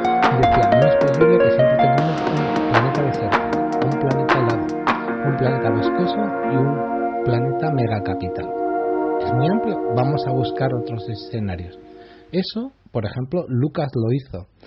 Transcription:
0.00 0.43 A#2 loud
0.00 1.95 C#3 medium
0.00 0.62 F3 medium
0.00 1.95 F3 medium
0.00 0.22 A#3 medium
0.00 1.94 A#3 medium
0.00 0.43 C#4 medium
0.00 0.62 F4 loud
0.00 1.94 F4 medium
0.04 0.23 A#1 loud
0.04 0.20 F#5 medium
0.04 closed hi-hat medium
0.24 0.42 A#1 loud
0.24 0.80 A#3 medium
0.24 kick loud
0.24 clap loud
0.24 closed hi-hat loud
0.43 0.71 A#1 loud
0.43 1.38 A#2 medium
0.43 0.70 F5 medium
0.43 kick loud
0.43 closed hi-hat medium
0.53 clap medium
0.62 1.59 F3 medium
0.62 closed hi-hat medium
0.72 0.93 A#1 loud
0.72 0.80 D#5 medium
0.72 kick loud
0.82 1.77 A#3 medium
0.82 1.18 C#5 medium
0.82 closed hi-hat medium
0.91 1.01 F2 loud
1.01 1.21 A#1 loud
1.01 1.98 C#4 medium
1.01 kick loud
1.01 closed hi-hat soft
1.08 closed hi-hat medium
1.14 closed hi-hat medium
1.21 1.98 F4 loud
1.21 1.36 A#4 medium
1.40 1.98 A#2 medium
1.40 1.55 C#5 medium
1.59 1.75 D#5 medium
1.79 1.98 A#3 medium
1.79 1.94 F5 medium
1.98 2.19 D#2 loud
1.98 2.93 D#3 medium
1.98 5.05 F#3 medium
1.98 5.05 D#4 medium
1.98 5.05 A#4 medium
1.98 5.05 F5 medium
1.98 kick loud
1.98 closed hi-hat medium
1.98 downlifter medium
2.17 2.26 C#2 loud
2.17 3.14 F#3 medium
2.17 closed hi-hat medium
2.27 2.48 D#2 loud
2.27 kick loud
2.37 3.32 A#3 medium
2.37 closed hi-hat medium
2.46 2.56 A#2 loud
2.56 2.75 D#2 loud
2.56 3.53 D#4 medium
2.56 kick medium
2.56 closed hi-hat medium
2.75 3.72 F4 loud
2.75 clap loud
2.75 closed hi-hat medium
2.94 3.13 D#2 loud
2.94 3.51 D#3 medium
2.94 kick medium
2.94 closed hi-hat medium
3.14 3.33 D#2 loud
3.14 closed hi-hat medium
3.33 3.52 D#2 loud
3.33 3.90 A#3 medium
3.33 kick loud
3.33 clap medium
3.33 closed hi-hat medium
3.53 4.48 D#3 medium
3.53 kick loud
3.53 closed hi-hat medium
3.72 4.69 F#3 medium
3.72 closed hi-hat medium
3.82 kick loud
3.92 4.87 A#3 medium
3.92 closed hi-hat medium
4.11 5.08 D#4 medium
4.11 kick medium
4.11 closed hi-hat medium
4.30 5.08 F4 loud
4.30 clap loud
4.30 closed hi-hat medium
4.49 5.08 D#3 medium
4.49 kick medium
4.49 closed hi-hat medium
4.69 closed hi-hat medium
4.88 5.08 A#3 medium
4.88 kick loud
4.88 clap medium
4.88 closed hi-hat medium
5.08 6.03 A#2 loud
5.08 8.14 C#4 medium
5.08 8.14 F4 medium
5.08 8.14 A#4 medium
5.08 8.14 F5 medium
5.27 6.24 F3 medium
5.46 6.42 A#3 medium
5.66 6.62 C#4 medium
5.85 6.82 F4 medium
6.04 7.01 A#2 medium
6.43 7.40 A#3 medium
8.17 12.03 D#4 medium
8.17 12.03 F#4 medium
8.17 12.03 A#4 medium
8.17 12.03 F5 medium

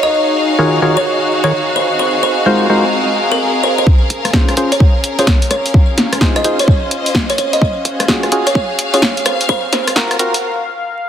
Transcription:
0.00 2.63 D#4 medium
0.00 3.87 F#4 medium
0.00 1.76 C#5 medium
0.00 3.88 D#5 medium
0.00 0.50 D#5 medium
0.00 6.27 F5 medium
0.17 6.27 G#4 medium
0.59 0.80 D#3 medium
0.59 0.80 F4 medium
0.59 0.80 F#4 medium
0.59 0.80 G#4 medium
0.59 0.80 A#4 medium
0.59 0.80 C#5 loud
0.82 0.97 D#3 medium
0.82 0.97 F4 medium
0.82 0.97 F#4 medium
0.82 0.97 G#4 medium
0.82 0.97 A#4 medium
0.82 0.97 C#5 loud
0.97 1.05 C#5 medium
1.44 1.53 D#3 medium
1.44 1.53 F4 medium
1.44 1.53 F#4 medium
1.44 1.53 G#4 medium
1.44 1.53 A#4 medium
1.44 1.53 C#5 medium
1.44 1.52 C#5 medium
1.76 3.87 C4 medium
1.76 1.90 C5 medium
1.99 2.13 C5 medium
2.23 2.37 C5 medium
2.46 2.67 G#3 medium
2.46 2.67 D#4 medium
2.46 2.67 F4 medium
2.46 2.67 F#4 medium
2.46 2.67 A#4 medium
2.46 2.67 C5 loud
2.69 2.85 G#3 medium
2.69 2.85 D#4 medium
2.69 2.85 F4 medium
2.69 2.85 F#4 medium
2.69 2.85 A#4 medium
2.69 6.20 A#4 medium
2.69 2.85 C5 medium
3.32 3.39 A#4 medium
3.63 3.73 C5 medium
3.78 3.84 C5 medium
3.87 4.06 A#1 loud
3.87 9.26 C#4 medium
3.87 11.09 F5 medium
3.87 kick loud
4.10 4.42 A#1 medium
4.10 closed hi-hat loud
4.25 cross-stick medium
4.25 closed hi-hat medium
4.33 4.55 C#4 medium
4.33 4.55 F4 medium
4.33 4.55 G#4 medium
4.33 4.55 C5 loud
4.33 kick loud
4.33 snare loud
4.49 4.55 A#1 medium
4.49 cross-stick medium
4.49 closed hi-hat soft
4.57 5.24 A#1 loud
4.57 4.72 C#4 medium
4.57 4.72 F4 medium
4.57 4.72 G#4 medium
4.57 4.72 C5 loud
4.57 closed hi-hat loud
4.72 4.80 C#5 medium
4.72 closed hi-hat medium
4.80 kick loud
5.04 closed hi-hat loud
5.19 5.28 C#4 medium
5.19 5.28 F4 medium
5.19 5.28 G#4 medium
5.19 5.28 C5 medium
5.19 5.27 C#5 medium
5.19 closed hi-hat medium
5.27 kick loud
5.27 snare loud
5.42 closed hi-hat soft
5.51 5.70 C#2 medium
5.51 5.65 C#5 medium
5.51 cross-stick medium
5.51 closed hi-hat loud
5.66 closed hi-hat medium
5.74 5.93 C#2 loud
5.74 kick loud
5.90 7.38 F4 medium
5.98 6.30 C#2 medium
5.98 snare medium
5.98 closed hi-hat loud
6.13 cross-stick medium
6.13 closed hi-hat medium
6.21 6.42 D#4 medium
6.21 6.42 F4 medium
6.21 6.42 G#4 medium
6.21 6.42 C5 medium
6.21 8.14 C5 medium
6.21 kick loud
6.21 snare loud
6.36 6.42 C#2 medium
6.36 6.41 D#5 medium
6.36 8.14 D#5 medium
6.36 cross-stick medium
6.36 closed hi-hat soft
6.44 7.11 C#2 loud
6.44 6.60 D#4 medium
6.44 6.60 F4 medium
6.44 6.59 G#4 medium
6.44 6.60 C5 medium
6.44 6.54 D#5 medium
6.44 closed hi-hat loud
6.59 6.67 C#5 medium
6.59 closed hi-hat medium
6.68 kick loud
6.91 closed hi-hat loud
7.06 closed hi-hat medium
7.15 kick loud
7.15 snare loud
7.30 7.35 C#5 medium
7.30 closed hi-hat soft
7.38 7.57 D#2 medium
7.38 7.48 C#5 medium
7.38 closed hi-hat loud
7.53 8.00 D#5 medium
7.53 closed hi-hat medium
7.61 7.81 D#2 loud
7.61 kick loud
7.67 10.43 F#4 medium
7.85 8.17 D#2 medium
7.85 10.13 G#4 medium
7.85 closed hi-hat loud
8.00 cross-stick medium
8.00 closed hi-hat medium
8.08 8.30 C#4 medium
8.08 8.30 F4 medium
8.08 8.30 F#4 medium
8.08 8.30 G#4 loud
8.08 kick loud
8.08 snare loud
8.23 8.30 D#2 medium
8.23 10.43 F5 medium
8.23 cross-stick medium
8.23 closed hi-hat soft
8.32 8.99 D#2 loud
8.32 8.47 C#4 medium
8.32 8.47 F4 medium
8.32 8.47 F#4 medium
8.32 8.47 G#4 loud
8.32 closed hi-hat loud
8.47 8.55 C#5 medium
8.47 closed hi-hat medium
8.55 kick loud
8.79 closed hi-hat loud
8.94 9.02 C#4 medium
8.94 9.03 F4 medium
8.94 9.02 F#4 medium
8.94 9.02 G#4 medium
8.94 9.02 C#5 medium
8.94 closed hi-hat medium
9.02 kick loud
9.02 snare loud
9.17 closed hi-hat soft
9.26 9.45 G#1 medium
9.26 10.43 C4 medium
9.26 9.40 C5 medium
9.26 cross-stick medium
9.26 closed hi-hat loud
9.41 closed hi-hat medium
9.49 9.63 C5 medium
9.49 kick loud
9.73 10.05 G#1 medium
9.73 9.87 C5 medium
9.73 snare medium
9.73 closed hi-hat loud
9.87 cross-stick medium
9.87 closed hi-hat medium
9.96 10.17 C4 medium
9.96 10.17 F4 medium
9.96 10.17 F#4 medium
9.96 10.17 A#4 loud
9.96 kick loud
9.96 snare loud
10.04 10.43 A#4 medium
10.11 10.17 G#1 medium
10.11 cross-stick medium
10.11 closed hi-hat soft
10.19 10.43 G#1 loud
10.19 10.35 C4 medium
10.19 10.35 F4 medium
10.19 10.34 F#4 medium
10.19 10.34 A#4 medium
10.19 closed hi-hat loud
10.34 closed hi-hat medium

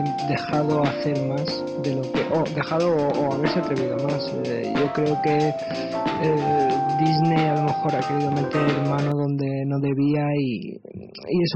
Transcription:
0.00 0.14 C2 medium
0.00 0.49 A#3 loud
0.00 0.51 C4 medium
0.00 0.51 D4 medium
0.00 0.53 F4 medium
0.00 0.54 A4 loud
0.00 0.21 G5 medium
0.06 closed hi-hat soft
0.18 0.86 F5 medium
0.18 closed hi-hat medium
0.37 muted fingered electric bass stroke soft
0.37 closed hi-hat soft
0.49 0.78 A#1 medium
0.49 1.39 A#3 medium
0.49 1.40 C4 medium
0.49 1.40 D4 medium
0.49 1.41 F4 medium
0.49 kick medium
0.53 0.60 A4 medium
0.53 closed hi-hat medium
0.60 1.44 A#4 medium
0.70 0.84 C4 soft
0.70 0.84 F4 medium
0.70 0.84 A#4 medium
0.70 closed hi-hat soft
0.84 1.18 D5 medium
0.84 snare loud
1.02 1.15 A1 medium
1.02 closed hi-hat soft
1.15 1.45 G#1 medium
1.15 3.09 C5 medium
1.15 closed hi-hat medium
1.37 closed hi-hat soft
1.48 1.94 G1 loud
1.48 2.67 A#3 medium
1.48 2.68 C4 medium
1.48 2.68 D4 medium
1.48 2.69 F4 medium
1.48 kick loud
1.48 closed hi-hat medium
1.52 2.69 A#4 medium
1.67 closed hi-hat soft
1.84 closed hi-hat medium
2.02 muted fingered electric bass stroke medium
2.02 closed hi-hat soft
2.14 2.37 C4 medium
2.14 2.37 F4 medium
2.14 2.38 A#4 medium
2.14 snare loud
2.34 closed hi-hat soft
2.46 2.75 F1 medium
2.46 kick medium
2.46 closed hi-hat medium
2.67 snare soft
2.67 closed hi-hat soft
2.80 closed hi-hat medium
2.99 muted fingered electric bass stroke soft
2.99 closed hi-hat medium
3.10 3.39 A1 medium
3.10 3.44 A#3 medium
3.10 3.44 C4 medium
3.10 3.43 D4 medium
3.10 3.45 F4 medium
3.10 kick medium
3.14 3.46 A4 loud
3.14 closed hi-hat medium
3.31 3.45 C4 medium
3.31 3.43 F4 medium
3.31 3.44 A#4 medium
3.31 closed hi-hat soft
3.43 3.73 G1 loud
3.43 4.03 B3 medium
3.43 4.03 D4 medium
3.43 4.04 E4 medium
3.43 3.67 F4 medium
3.43 4.04 F4 medium
3.43 4.05 A4 loud
3.43 3.68 B4 medium
3.43 3.68 E5 loud
3.43 snare loud
3.63 closed hi-hat soft
3.76 4.06 G#1 loud
3.76 4.65 C#5 medium
3.76 kick loud
3.76 snare soft
3.76 closed hi-hat medium
3.99 closed hi-hat soft
4.08 4.55 G1 loud
4.08 5.29 E3 medium
4.08 5.28 C4 medium
4.08 5.28 C#4 medium
4.08 5.29 G4 medium
4.08 kick loud
4.08 closed hi-hat medium
4.12 5.30 A#4 medium
4.28 closed hi-hat soft
4.45 closed hi-hat medium
4.63 5.09 F5 loud
4.63 muted fingered electric bass stroke soft
4.63 closed hi-hat soft
4.75 4.98 A#4 medium
4.75 4.98 C#5 medium
4.75 4.98 E5 medium
4.75 snare loud
4.95 closed hi-hat soft
5.06 5.35 C2 medium
5.06 5.42 G5 loud
5.06 kick medium
5.06 closed hi-hat medium
5.27 snare soft
5.27 closed hi-hat soft
5.40 5.95 E5 medium
5.40 closed hi-hat medium
5.59 muted fingered electric bass stroke soft
5.59 closed hi-hat soft
5.71 6.00 A#1 medium
5.71 6.04 C4 medium
5.71 6.05 C#4 medium
5.71 6.05 E4 medium
5.71 6.06 G4 medium
5.71 kick medium
5.71 closed hi-hat medium
5.76 6.06 C5 medium
5.92 6.06 A#4 medium
5.92 6.06 C#5 medium
5.92 6.05 E5 medium
5.92 6.36 A5 loud
5.92 closed hi-hat soft
6.05 6.23 C2 loud
6.05 6.64 A#3 medium
6.05 6.28 A#3 medium
6.05 6.65 D4 medium
6.05 6.29 E4 loud
6.05 6.65 E4 medium
6.05 6.66 G4 medium
6.05 6.29 A4 loud
6.05 6.66 A4 medium
6.05 snare loud
6.24 6.37 A1 loud
6.24 closed hi-hat soft
6.37 6.67 F#1 loud
6.37 snare soft
6.37 open hi-hat soft
6.41 8.31 G5 loud
6.59 closed hi-hat soft
6.70 7.16 F1 loud
6.70 7.89 C4 medium
6.70 7.89 D#4 medium
6.70 7.90 F4 medium
6.70 7.90 G4 medium
6.70 kick loud
6.70 closed hi-hat medium
6.74 7.91 A4 medium
6.89 closed hi-hat soft
7.06 closed hi-hat medium
7.25 muted fingered electric bass stroke medium
7.25 closed hi-hat soft
7.36 7.59 G4 medium
7.36 7.59 A4 medium
7.36 7.60 D#5 medium
7.36 snare loud
7.56 closed hi-hat soft
7.68 7.97 A1 medium
7.68 kick medium
7.68 closed hi-hat medium
7.89 snare soft
7.89 closed hi-hat medium
7.99 8.29 G1 loud
7.99 8.17 A3 medium
7.99 8.17 C4 medium
7.99 8.17 D#4 medium
7.99 kick medium
7.99 closed hi-hat medium
8.20 closed hi-hat medium
8.32 9.12 C4 medium
8.32 9.12 D#4 medium
8.32 9.12 F4 medium
8.32 kick loud
8.36 9.12 G4 medium
8.36 8.43 B4 medium
8.36 closed hi-hat medium
8.44 9.12 C5 loud
8.53 8.82 F1 medium
8.53 8.74 A3 medium
8.53 8.74 C4 medium
8.53 8.74 D#4 medium
8.53 8.65 G4 soft
8.53 8.66 A4 medium
8.53 8.66 D#5 medium
8.53 closed hi-hat soft
8.66 8.89 G4 medium
8.66 8.90 A4 medium
8.66 8.90 D#5 loud
8.66 snare loud
8.85 8.98 G1 medium
8.85 closed hi-hat soft
8.98 9.12 G#1 medium
8.98 9.12 D5 loud
8.98 kick medium
8.98 snare soft
8.98 closed hi-hat medium

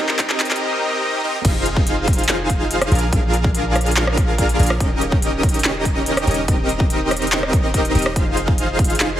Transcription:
0.00 1.21 C4 medium
0.00 1.21 D#4 medium
0.00 1.21 G4 medium
0.00 1.21 A#4 medium
0.00 1.21 D#5 medium
0.09 clap medium
0.19 kick loud
0.19 clap medium
0.19 closed hi-hat medium
0.30 clap medium
0.40 clap loud
0.40 closed hi-hat soft
0.45 closed hi-hat medium
0.51 clap medium
0.51 closed hi-hat soft
0.56 closed hi-hat medium
1.24 1.36 C4 medium
1.24 1.36 D#4 medium
1.24 1.36 G4 medium
1.24 1.36 A#4 medium
1.24 1.36 D#5 medium
1.45 2.90 F1 medium
1.45 2.89 D#4 medium
1.45 2.89 F4 medium
1.45 2.89 G#4 medium
1.45 2.89 C5 medium
1.45 2.89 F5 medium
1.45 kick loud
1.45 closed hi-hat medium
1.45 crash loud
1.66 closed hi-hat medium
1.77 kick loud
1.87 closed hi-hat medium
2.08 kick loud
2.08 closed hi-hat medium
2.13 closed hi-hat medium
2.19 closed hi-hat medium
2.24 closed hi-hat medium
2.29 clap loud
2.29 closed hi-hat medium
2.50 kick medium
2.50 closed hi-hat medium
2.71 closed hi-hat medium
2.81 cross-stick medium
2.81 closed hi-hat medium
2.92 3.11 A#1 loud
2.92 3.04 D4 medium
2.92 3.04 F4 medium
2.92 3.04 G#4 medium
2.92 3.04 A#4 medium
2.92 3.04 F5 medium
2.92 closed hi-hat medium
2.95 closed hi-hat medium
2.99 closed hi-hat medium
3.12 4.57 A#1 loud
3.12 4.57 D4 medium
3.12 4.57 F4 medium
3.12 4.57 G#4 medium
3.12 4.57 A#4 medium
3.12 4.57 F5 medium
3.12 kick loud
3.12 closed hi-hat medium
3.34 closed hi-hat medium
3.44 kick loud
3.55 closed hi-hat medium
3.76 cross-stick medium
3.76 closed hi-hat soft
3.81 closed hi-hat medium
3.86 closed hi-hat medium
3.91 closed hi-hat medium
3.96 clap loud
3.96 closed hi-hat medium
4.07 cross-stick medium
4.17 kick loud
4.17 closed hi-hat medium
4.38 kick medium
4.38 closed hi-hat medium
4.49 closed hi-hat medium
4.59 4.78 A#1 loud
4.59 4.72 D4 medium
4.59 4.72 F4 medium
4.59 4.72 G#4 medium
4.59 4.72 A#4 medium
4.59 4.72 F5 medium
4.59 closed hi-hat medium
4.63 closed hi-hat medium
4.66 cross-stick medium
4.66 closed hi-hat medium
4.80 6.25 D#1 loud
4.80 6.25 C#4 medium
4.80 6.25 D#4 medium
4.80 6.25 G4 medium
4.80 6.25 A#4 medium
4.80 6.25 D#5 medium
4.80 kick loud
4.80 closed hi-hat medium
5.01 closed hi-hat medium
5.12 kick loud
5.22 closed hi-hat medium
5.43 kick loud
5.43 closed hi-hat soft
5.49 closed hi-hat medium
5.54 closed hi-hat soft
5.59 closed hi-hat medium
5.64 clap loud
5.85 kick medium
5.85 closed hi-hat medium
6.06 closed hi-hat medium
6.17 cross-stick medium
6.17 closed hi-hat medium
6.27 6.46 D#1 loud
6.27 6.40 C#4 medium
6.27 6.40 D#4 medium
6.27 6.40 G4 medium
6.27 6.40 A#4 medium
6.27 6.40 D#5 medium
6.27 closed hi-hat soft
6.31 closed hi-hat medium
6.34 closed hi-hat medium
6.48 7.93 D#1 loud
6.48 7.93 C4 medium
6.48 7.93 D#4 medium
6.48 7.93 G4 medium
6.48 7.93 A#4 medium
6.48 7.93 D#5 medium
6.48 kick loud
6.48 closed hi-hat medium
6.69 closed hi-hat medium
6.80 kick loud
6.90 closed hi-hat medium
7.11 cross-stick medium
7.11 closed hi-hat soft
7.17 closed hi-hat medium
7.22 closed hi-hat soft
7.27 closed hi-hat medium
7.32 clap loud
7.32 closed hi-hat medium
7.43 cross-stick medium
7.53 kick loud
7.53 closed hi-hat medium
7.74 kick medium
7.74 closed hi-hat medium
7.85 closed hi-hat medium
7.95 8.18 D#1 loud
7.95 8.08 C4 medium
7.95 8.08 D#4 medium
7.95 8.08 G4 medium
7.95 8.08 A#4 medium
7.95 8.08 D#5 loud
7.95 closed hi-hat soft
7.99 closed hi-hat medium
8.02 cross-stick medium
8.02 closed hi-hat medium
8.16 9.19 F1 loud
8.16 9.19 D#4 medium
8.16 9.19 F4 medium
8.16 9.19 G#4 medium
8.16 9.19 C5 medium
8.16 9.19 F5 medium
8.16 kick loud
8.16 closed hi-hat medium
8.37 closed hi-hat medium
8.48 kick loud
8.58 closed hi-hat medium
8.79 kick loud
8.79 closed hi-hat soft
8.84 closed hi-hat medium
8.90 closed hi-hat soft
8.95 closed hi-hat medium
9.00 clap loud
9.00 closed hi-hat medium

